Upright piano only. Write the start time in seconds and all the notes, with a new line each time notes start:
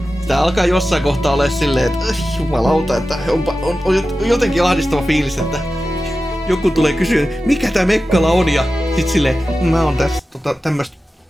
Already playing: A1
0.27 E4
0.74 F#4 C#5
1.21 E4
1.69 C#4
2.18 E2
2.65 F#2 B4
4.03 F#4 A4
5.40 E2 C#5
6.75 B3 E4 B4
8.10 B1 C#5
9.48 B3 F#4 D5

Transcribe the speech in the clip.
sitä alkaa jossain kohtaa olla silleen, että "Ai, jumalauta, että onpa, on, on jotenkin ahdistava fiilis, että joku tulee kysyä, mikä tämä Mekkala on, ja sit silleen, mä oon tässä tota, tämmöstä